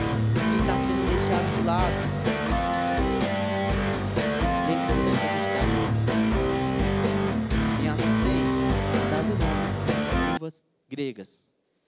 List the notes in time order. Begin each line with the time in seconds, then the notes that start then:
Already playing: D2 A2 D3
0.10 D1 D2 A2, ride
0.35 A1 A2 E3 A3, snare, ride
0.58 C2 C3 G3 C4, kick, ride
0.83 ride
1.07 G1 G2 D3 G3, kick, ride
1.32 snare, ride
1.54 D1 D2 A2, ride
1.78 G1 G2 D3 G3, kick, ride
2.02 G1 G2 D3, ride
2.15 snare
2.25 D2 D3 A3 D4, snare, ride
2.48 F2 F3 C4 F4, kick, ride
2.73 ride
2.97 C2 C3 G3 C4, kick, ride
3.20 G2 G3 D4 G4, snare, ride
3.45 ride
3.69 G1 G2 D3 G3, kick, ride
3.94 G1 G2 D3, ride
4.06 snare
4.16 D2 D3 A3 D4, snare, ride
4.41 F2 F3 C4 F4, kick, ride
4.64 ride
4.89 C2 C3 G3 C4, kick, ride
5.12 G2 G3 D4 G4, snare, ride
5.36 ride
5.60 D1 D2 A2 D3, kick, ride
5.84 D1 D2 A2, ride
6.07 A1 A2 E3 A3, snare, ride
6.31 C2 C3 G3 C4, kick, ride
6.55 ride
6.79 G1 G2 D3 G3, kick, ride
7.03 snare, ride
7.26 D1 D2 A2, ride
7.50 D1 D2 A2 D3, kick, ride
7.73 D1 D2 A2, ride
7.96 A1 A2 E3, snare, ride
8.01 A3
8.22 C2 C3 G3 C4, kick, ride
8.45 ride
8.69 G1 G2 D3 G3, kick, ride
8.93 snare, ride
9.17 D1 D2 A2, ride
9.40 G1 G2 D3 G3, kick, ride
9.64 G1 G2 D3, ride
9.78 snare
9.86 D2 D3 A3 D4, snare, ride
10.09 F2 F3 C4 F4, kick, ride